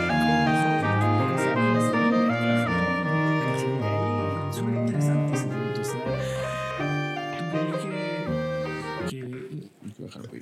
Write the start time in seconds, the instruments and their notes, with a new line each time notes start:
Already playing: cello F2, violin D5, oboe F5
0.09 cello D#2, lute D#2, violin F5, oboe G#5
0.28 lute A#4
0.46 cello D#3, lute D#3 D#5, violin D#5, oboe G5
0.65 lute A#4
0.83 cello G#2, lute G#2, violin D#4, oboe G4
1.01 lute D#4, violin F4, oboe G#4
1.19 lute C3 C5, cello C3
1.37 lute D#4, violin G4, oboe A#4
1.56 lute A#2, cello A#2, violin G#4, oboe C5
1.74 lute D#4, violin C5, oboe D#5
1.93 lute A#3 A#4, cello A#3, violin A#4, oboe D5
2.11 lute D#4, violin C5, oboe D#5
2.30 cello A#2, lute A#2, violin D5, oboe F5
2.49 lute D4
2.67 cello F2, lute F2 A#4, violin A#4, oboe D5
2.87 lute D4
3.05 cello D#3, lute D#3, violin A#4, oboe D5
3.25 lute G4
3.43 cello C3, lute C3 D#5
3.62 lute G4
3.81 lute G#2 D#5, cello G#2, violin A#4, oboe D#5
3.99 lute A#4
4.18 lute G2 G4, cello G2
4.37 lute F4
4.56 lute A#2 G4, cello A#2
4.76 lute D#5
4.94 lute D3 F5, cello D3
5.13 lute D#5
5.28 lute C4 D#4 G4
5.32 lute C3, cello C3, oboe D#4, violin G4
5.50 oboe F4, violin G#4
5.88 oboe G4, violin A#4
6.05 cello C2, oboe G4, violin C5
6.13 violin D5
6.20 violin C5
6.42 oboe C5, violin D#5
6.77 cello D3, lute B3 F4 G4, oboe D5, violin G5
6.81 lute D3
7.16 oboe D5, violin F5
7.51 cello D#3, lute D#3 D#4 G4, oboe C5, violin D#5
7.72 oboe G#4, violin C5
7.91 oboe A#4, violin D5
8.27 cello D#2, lute D#2, oboe G4, violin C5
8.64 oboe D#4, violin G4
8.82 oboe G4, violin A#4
8.96 lute G#3 C#4 F4
9.00 lute F2, cello F2, oboe F4, violin G#4